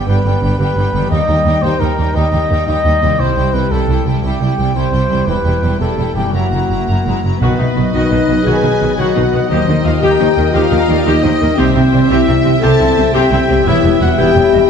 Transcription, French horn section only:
Already playing: G3 B3
1.12 D#4
3.18 G3 E4
4.23 G3 E4
4.75 G3 E4
5.29 G3 E4
6.34 A#3 E4
7.40 B3
7.93 D#4
8.44 G#4
8.97 F#4
9.48 D#4
9.84 F4
10.00 G4
10.51 F4
11.05 D#4
11.56 C4
12.10 E4
12.60 A4
13.13 G4
13.66 E4
14.02 F#4
14.18 G4

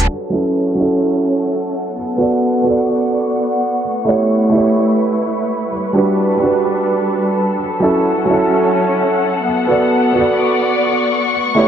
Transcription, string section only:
Already playing: A4 B4
0.08 F#3
0.29 C#4
0.65 F#5
1.96 B3
2.54 C#6
2.82 D5
3.83 A3
3.99 E4
4.57 B4
5.71 G3
5.92 D4 A4
7.59 F#3
7.87 F#5
7.97 C#4
9.45 B3
10.32 D5 C#6
11.33 A3

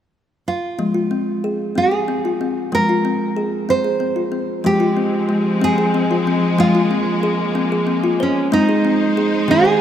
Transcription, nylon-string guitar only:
0.48 F4
1.78 G#4
2.75 A#4
3.70 C5
4.66 G4
5.64 G#4
6.60 F4
8.23 C#4
8.53 D#4
9.51 G#4

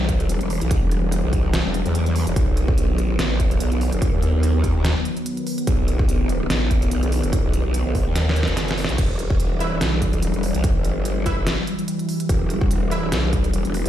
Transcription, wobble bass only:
Already playing: B1
0.29 E1
0.41 E1
0.61 B1
0.82 E1
1.24 B1
1.65 E1
1.86 E2
2.27 E1
2.36 B1
2.93 A#1
3.19 A1
3.60 B1
3.72 B1
3.92 F#1
4.13 D#2
5.67 B1
6.50 A1
6.91 B1
7.03 B1
7.23 F#1
7.44 B1
7.65 B1
7.86 B1
8.06 D#2
8.48 F#1
8.89 B1
8.98 E1
9.55 D#1
9.81 B1
10.22 E1
10.34 E1
10.55 B1
10.75 G1
12.29 E1
12.86 D#1
13.12 B1
13.54 E1
13.65 E1

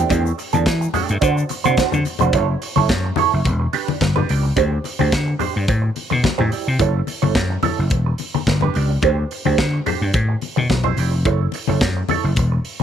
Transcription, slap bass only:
0.11 E2
0.54 E2
0.66 E3
1.10 G2
1.22 D3
1.65 C3
1.93 D3
2.21 F1
2.34 F#1
2.77 F#1
2.90 F#2
3.33 F#1
3.46 E1
4.02 G1
4.30 C#2
4.57 D2
5.00 D2
5.13 D3
5.56 G2
5.69 A2
6.12 B2
6.24 muted slap bass stroke
6.40 A2
6.68 C3
6.80 F#1
7.23 F#1
7.35 F#2
7.79 F#1
7.91 E1
8.47 G1
8.76 C#2
9.03 D2
9.46 D2
9.58 D3
10.01 G2
10.14 A2
10.58 B2
10.70 B1
10.98 F1
11.26 F#1
11.68 F#1
11.82 F#2
12.24 F#1
12.37 E1

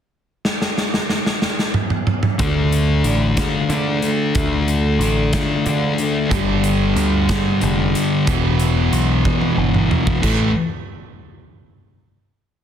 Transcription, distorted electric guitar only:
2.39 D3 A3 D4
3.70 D3 A3 D4
4.35 D3 A3 D4
5.66 D3 A3 D4
6.31 G2 D3 G3
7.62 G2 D3 G3
8.27 E2 B2 E3
9.56 E2 B2 E3
10.21 A2 E3 A3

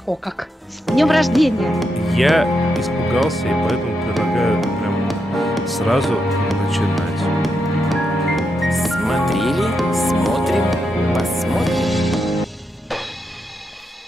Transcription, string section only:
0.89 F2 C3 G#3
4.63 G2 C#3 A#3
6.51 D#3
8.39 F2 C3 G#3
10.26 A#2
12.13 G#2 D#3 C4

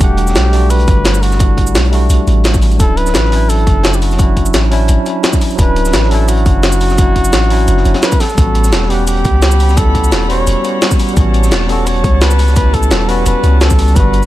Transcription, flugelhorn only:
0.01 G4
0.70 B4
1.22 F#4
2.80 A4
2.97 B4
3.49 A4
3.95 G4
4.02 F#4
5.59 B4
6.11 A4
6.29 F#4
8.03 B4
8.20 A4
8.90 G4
9.07 G4
9.77 A4
10.30 C#5
11.69 A4
11.87 C#5
12.22 B4
12.56 B4
12.74 A4
13.09 B4
13.27 B4
13.61 A4
13.96 B4

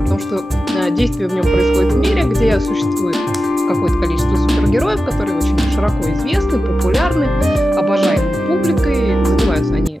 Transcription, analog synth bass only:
0.06 F2
0.50 C2
1.43 C2
2.35 G1
2.52 F2
3.88 C2
4.80 G1
4.97 F2
5.10 G1
5.41 C2
6.02 G1
6.33 C2
7.25 G1
7.41 F2
8.78 C2
9.70 G1

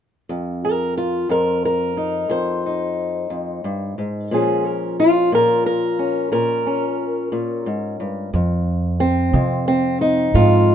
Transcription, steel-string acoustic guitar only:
0.29 F2
0.65 A#4
0.97 F4
1.29 F2 A#4
1.65 A#4
1.97 D#4
2.29 F2 C5
2.66 D#4
3.30 F2
3.64 G2
3.98 G#2
4.31 A#2 F3 C#4 G#4
4.67 A#4
5.00 F4
5.32 A#2 A#4
5.66 A#4
5.99 C#4
6.32 A#2 A#4
6.67 C#4
7.32 A#2
7.66 G#2
8.00 G2
8.34 F2
9.00 C4
9.34 F2
9.68 C4
10.01 D#4
10.35 F2 F4

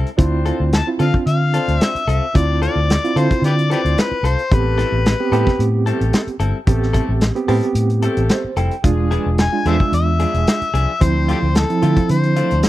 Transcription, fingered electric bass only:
0.19 D2
0.60 D2
1.00 D3
1.26 D3
1.68 D2
1.95 muted fingered electric bass stroke
2.07 C2
2.35 D2
2.76 D2
3.16 D3
3.42 D3
3.85 D2
4.11 muted fingered electric bass stroke
4.23 C2
4.52 A1
4.92 A1
5.32 A2
5.59 A2
6.01 A1
6.27 muted fingered electric bass stroke
6.40 G1
6.67 A1
7.09 A1
7.48 A2
7.75 A2
8.17 A1
8.44 muted fingered electric bass stroke
8.56 F1
8.84 E1
9.26 E1
9.65 E2
9.92 E2
10.34 E1
10.61 muted fingered electric bass stroke
10.74 C2
11.01 D2
11.42 D2
11.83 D3
12.10 D3
12.52 D2

